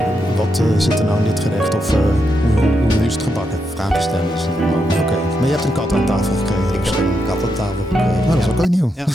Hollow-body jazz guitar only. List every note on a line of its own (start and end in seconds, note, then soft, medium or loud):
0.00 1.63 A#4 medium
0.00 0.90 D#5 medium
0.00 0.61 F#5 medium
0.60 1.89 D#3 soft
0.60 1.91 A#3 soft
0.91 1.60 D#5 medium
1.60 1.93 A#4 medium
1.60 2.57 C#5 medium
1.90 3.90 D#3 soft
1.90 2.62 A#3 soft
1.90 2.61 C#4 soft
2.58 3.85 A#4 medium
2.62 3.87 C#4 medium
2.62 3.88 D#4 medium
3.91 4.59 B4 medium
3.91 4.62 D5 medium
3.91 4.62 F#5 medium
4.58 5.90 E3 soft
4.58 4.95 B3 soft
4.62 4.95 D4 soft
4.62 4.92 G4 soft
4.92 5.89 G4 medium
4.92 5.89 B4 soft
4.92 5.94 E5 medium
5.91 7.91 G3 soft
5.91 7.94 B3 soft
5.96 6.96 C#4 soft
5.96 7.91 G4 medium
5.96 7.91 B4 medium
6.95 7.91 C#4 soft
6.95 7.92 E4 soft
6.95 7.90 A4 medium
7.91 8.65 F#3 soft
7.91 8.65 G#3 soft
7.91 8.65 F#5 medium
7.99 8.65 D#5 medium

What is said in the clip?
wat eh, zit er nou in dit gerecht? Of eh, hoe, hoe, hoe is het gebakken? Vragen stellen is niet mogelijk. Oké, maar je hebt een kat aan tafel gekregen dus. Ik heb een kat aan tafel gekregen. Nou, dat is ook wel nieuw.